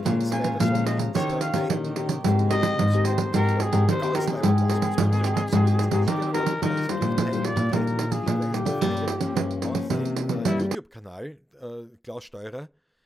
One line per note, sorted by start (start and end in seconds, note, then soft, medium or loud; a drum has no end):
0.05 0.52 A#2 medium
0.05 0.58 A#2 medium
0.05 0.29 G#3 medium
0.05 0.29 C#4 medium
0.05 0.29 F4 medium
0.05 0.30 G#4 medium
0.05 0.30 C#5 medium
0.05 0.31 F5 medium
0.05 0.32 A#5 medium
0.05 pandeiro medium
0.21 pandeiro soft
0.31 0.55 G#3 medium
0.31 0.55 C#4 medium
0.31 0.56 F4 medium
0.31 0.41 G#4 soft
0.31 0.42 C#5 soft
0.31 0.42 F5 medium
0.31 0.58 G#5 medium
0.31 0.43 A#5 medium
0.31 pandeiro medium
0.42 0.53 G#4 medium
0.42 0.54 C#5 medium
0.42 0.54 F5 medium
0.42 0.54 A#5 medium
0.42 pandeiro medium
0.60 1.06 A#2 medium
0.60 1.12 F3 medium
0.60 0.68 G#3 medium
0.60 0.68 C#4 medium
0.60 0.68 F4 medium
0.60 0.86 F5 medium
0.60 pandeiro medium
0.74 1.11 G#3 medium
0.74 1.11 C#4 medium
0.74 1.11 F4 medium
0.74 0.85 C#5 soft
0.74 0.86 F5 soft
0.74 0.86 A#5 soft
0.74 pandeiro soft
0.85 0.99 G#4 medium
0.85 0.99 C#5 medium
0.85 0.99 D#5 medium
0.85 0.98 F5 medium
0.85 0.97 A#5 medium
0.85 pandeiro medium
0.98 1.13 C#5 soft
0.98 1.13 F5 soft
0.98 1.12 A#5 soft
0.98 pandeiro medium
1.14 1.50 D#3 medium
1.14 1.67 D#3 medium
1.14 1.52 C#4 medium
1.14 1.39 D#4 medium
1.14 1.40 G4 medium
1.14 1.52 G4 soft
1.14 1.52 A#4 medium
1.14 1.41 C#5 medium
1.14 1.40 C#5 medium
1.14 1.41 D#5 medium
1.14 pandeiro medium
1.29 pandeiro soft
1.40 1.52 D#4 soft
1.40 1.53 G4 medium
1.40 1.53 C#5 soft
1.40 1.53 D#5 medium
1.40 1.67 F5 medium
1.40 pandeiro medium
1.53 1.66 D#3 medium
1.53 1.91 C#4 medium
1.53 1.64 D#4 medium
1.53 1.64 G4 medium
1.53 1.92 G4 medium
1.53 1.92 A#4 medium
1.53 1.64 C#5 medium
1.53 1.64 D#5 medium
1.53 pandeiro medium
1.70 2.22 A#2 medium
1.70 2.16 D#3 medium
1.70 pandeiro medium
1.83 1.95 G4 soft
1.83 1.96 C#5 soft
1.83 1.96 D#5 soft
1.83 pandeiro soft
1.96 2.14 C#4 soft
1.96 2.09 D#4 medium
1.96 2.09 G4 soft
1.96 2.14 G4 medium
1.96 2.15 A#4 medium
1.96 2.09 C#5 medium
1.96 2.07 D#5 medium
1.96 pandeiro medium
2.08 2.23 G4 medium
2.08 2.23 C#5 medium
2.08 2.22 D#5 medium
2.08 pandeiro medium
2.24 2.71 G#2 loud
2.24 2.77 G#3 medium
2.24 2.48 C4 medium
2.24 2.49 G4 medium
2.24 2.48 G4 medium
2.24 2.48 A#4 medium
2.24 2.50 C5 medium
2.24 2.50 D#5 medium
2.24 2.51 G#5 medium
2.24 pandeiro medium
2.39 pandeiro soft
2.50 2.88 C4 medium
2.50 2.61 G4 soft
2.50 2.88 G4 medium
2.50 2.88 A#4 medium
2.50 2.62 C5 soft
2.50 3.02 D#5 loud
2.50 2.62 D#5 medium
2.50 2.62 G#5 medium
2.50 pandeiro medium
2.62 2.73 G4 medium
2.62 2.73 C5 medium
2.62 2.73 D#5 medium
2.62 2.73 G#5 medium
2.62 pandeiro medium
2.79 3.26 G#2 medium
2.79 3.31 D#3 medium
2.79 pandeiro medium
2.93 3.30 C4 medium
2.93 3.30 G4 medium
2.93 3.30 A#4 medium
2.93 3.03 C5 soft
2.93 3.04 D#5 soft
2.93 3.05 G#5 medium
2.93 pandeiro soft
3.04 3.18 G4 medium
3.04 3.18 C5 medium
3.04 3.32 C5 medium
3.04 3.17 D#5 medium
3.04 3.16 G#5 medium
3.04 pandeiro medium
3.17 3.32 C5 soft
3.17 3.32 D#5 soft
3.17 3.31 G#5 soft
3.17 pandeiro medium
3.33 3.69 G#2 medium
3.33 3.86 G#3 medium
3.33 3.70 C4 soft
3.33 3.58 G4 medium
3.33 3.71 G4 soft
3.33 3.71 A#4 medium
3.33 3.64 A#4 loud
3.33 3.59 C5 medium
3.33 3.59 D#5 medium
3.33 3.60 G#5 medium
3.33 pandeiro medium
3.49 pandeiro soft
3.59 3.70 G4 soft
3.59 3.89 G#4 medium
3.59 3.71 C5 soft
3.59 3.71 D#5 medium
3.59 3.71 G#5 medium
3.59 pandeiro medium
3.72 3.85 G#2 medium
3.72 3.83 C4 medium
3.72 3.82 G4 medium
3.72 3.83 G4 medium
3.72 3.83 A#4 medium
3.72 3.82 C5 medium
3.72 3.83 D#5 medium
3.72 3.83 G#5 medium
3.72 pandeiro medium
3.88 4.35 D#3 medium
3.88 4.40 D#3 medium
3.88 3.98 C4 medium
3.88 3.98 G4 medium
3.88 3.98 A#4 medium
3.88 4.17 C5 medium
3.88 pandeiro medium
4.02 4.12 C4 medium
4.02 4.12 G4 medium
4.02 4.12 A#4 medium
4.02 4.13 C5 soft
4.02 4.14 D#5 soft
4.02 4.14 G#5 medium
4.02 pandeiro soft
4.14 4.51 C4 medium
4.14 4.27 G4 medium
4.14 4.51 G4 medium
4.14 4.28 A#4 medium
4.14 4.51 A#4 medium
4.14 4.28 C5 medium
4.14 4.27 D#5 medium
4.14 4.25 G#5 medium
4.14 pandeiro medium
4.27 6.03 G#4 medium
4.27 4.41 C5 medium
4.27 4.41 D#5 medium
4.27 4.41 G#5 medium
4.27 pandeiro medium
4.42 4.90 G#2 medium
4.42 4.96 G#3 medium
4.42 4.67 G4 medium
4.42 4.68 C5 medium
4.42 4.69 D#5 medium
4.42 4.69 G#5 medium
4.42 pandeiro medium
4.58 pandeiro soft
4.68 5.07 C4 medium
4.68 4.80 G4 soft
4.68 5.07 A#4 medium
4.68 4.81 C5 medium
4.68 4.81 D#5 medium
4.68 4.81 G#5 medium
4.68 pandeiro medium
4.81 4.92 G4 medium
4.81 4.92 C5 medium
4.81 4.92 D#5 medium
4.81 4.92 G#5 loud
4.81 pandeiro medium
4.98 5.44 G#2 medium
4.98 5.50 D#3 medium
4.98 pandeiro medium
5.12 5.49 C4 medium
5.12 5.50 A#4 medium
5.12 5.22 C5 soft
5.12 5.23 D#5 soft
5.12 5.23 G#5 medium
5.12 pandeiro soft
5.23 5.37 G4 medium
5.23 5.36 C5 medium
5.23 5.35 D#5 medium
5.23 5.34 G#5 medium
5.23 pandeiro medium
5.36 5.51 C5 soft
5.36 5.50 D#5 soft
5.36 5.50 G#5 soft
5.36 pandeiro medium
5.52 5.87 G#2 medium
5.52 6.05 G#3 medium
5.52 5.78 C4 medium
5.52 5.76 G4 medium
5.52 5.79 G4 soft
5.52 5.79 A#4 medium
5.52 5.77 C5 medium
5.52 5.78 D#5 medium
5.52 5.79 G#5 medium
5.52 pandeiro medium
5.67 pandeiro soft
5.78 5.90 G4 soft
5.78 5.90 C5 soft
5.78 5.91 D#5 medium
5.78 5.91 G#5 medium
5.78 pandeiro medium
5.91 6.04 G#2 loud
5.91 6.02 C4 medium
5.91 6.02 G4 medium
5.91 6.02 A#4 medium
5.91 6.02 C5 medium
5.91 6.02 D#5 medium
5.91 6.02 G#5 medium
5.91 pandeiro medium
6.07 6.54 D#3 medium
6.07 6.59 D#3 medium
6.07 6.30 C4 medium
6.07 6.32 G4 medium
6.07 6.31 G4 medium
6.07 6.31 A#4 medium
6.07 pandeiro medium
6.21 6.32 C5 soft
6.21 6.33 D#5 soft
6.21 6.34 G#5 soft
6.21 pandeiro soft
6.33 6.52 C4 soft
6.33 6.46 G4 soft
6.33 6.52 G4 medium
6.33 6.60 A#4 loud
6.33 6.52 A#4 medium
6.33 6.47 C5 medium
6.33 6.46 D#5 medium
6.33 6.45 G#5 medium
6.33 pandeiro medium
6.46 6.61 C5 medium
6.46 6.60 D#5 medium
6.46 6.60 G#5 medium
6.46 pandeiro medium
6.62 6.85 D#3 loud
6.62 7.14 D#3 soft
6.62 6.85 G3 medium
6.62 6.86 D4 soft
6.62 6.86 F4 soft
6.62 6.91 A#4 medium
6.62 pandeiro medium
6.77 pandeiro soft
6.89 6.98 G3 medium
6.89 6.98 D4 medium
6.89 6.98 F4 medium
6.89 7.47 C5 medium
6.89 pandeiro medium
7.01 7.14 A#2 medium
7.01 7.25 G3 medium
7.01 7.26 D4 soft
7.01 7.26 F4 medium
7.01 pandeiro medium
7.17 7.52 A#2 medium
7.17 7.69 A#2 medium
7.17 pandeiro medium
7.32 7.68 G3 medium
7.32 7.68 D4 medium
7.32 7.68 F4 medium
7.32 pandeiro soft
7.45 7.75 D5 medium
7.45 pandeiro medium
7.56 7.68 A#2 medium
7.56 pandeiro medium
7.71 8.18 A#2 medium
7.71 8.24 D#3 soft
7.71 7.97 G3 soft
7.71 7.98 D4 soft
7.71 7.98 F4 soft
7.71 8.13 A#4 medium
7.71 pandeiro medium
7.87 pandeiro soft
7.99 pandeiro medium
8.11 8.49 D4 medium
8.11 8.49 F4 medium
8.11 8.55 G#4 medium
8.11 pandeiro medium
8.26 8.61 A#2 medium
8.26 8.79 A#2 soft
8.26 pandeiro medium
8.42 pandeiro soft
8.52 8.78 G3 medium
8.52 8.79 D4 medium
8.52 8.79 F4 medium
8.52 9.63 G4 medium
8.52 pandeiro medium
8.65 8.81 D3 medium
8.65 pandeiro medium
8.81 9.33 G2 soft
8.81 9.07 F3 soft
8.81 9.04 G3 medium
8.81 9.07 A#3 medium
8.81 9.08 C#4 medium
8.81 pandeiro medium
8.97 pandeiro soft
9.08 pandeiro medium
9.20 9.58 F3 medium
9.20 9.58 A#3 medium
9.20 9.33 C#4 medium
9.20 9.59 C#4 medium
9.20 pandeiro medium
9.36 9.88 G2 medium
9.36 9.71 C#4 medium
9.36 pandeiro medium
9.51 pandeiro soft
9.62 9.86 F3 soft
9.62 9.86 A#3 soft
9.62 9.86 C#4 soft
9.62 pandeiro medium
9.75 9.87 C#4 medium
9.75 pandeiro medium
9.90 10.37 C3 medium
9.90 10.43 C3 soft
9.90 10.27 E3 soft
9.90 10.28 A#3 soft
9.90 10.28 C#4 soft
9.90 pandeiro medium
10.05 pandeiro soft
10.17 pandeiro medium
10.29 10.68 E3 medium
10.29 10.68 A#3 medium
10.29 10.68 C#4 medium
10.29 pandeiro medium
10.45 10.75 G2 soft
10.45 10.75 G3 medium
10.45 10.59 E4 medium
10.45 pandeiro medium
10.60 pandeiro soft
10.71 10.75 E3 medium
10.71 pandeiro medium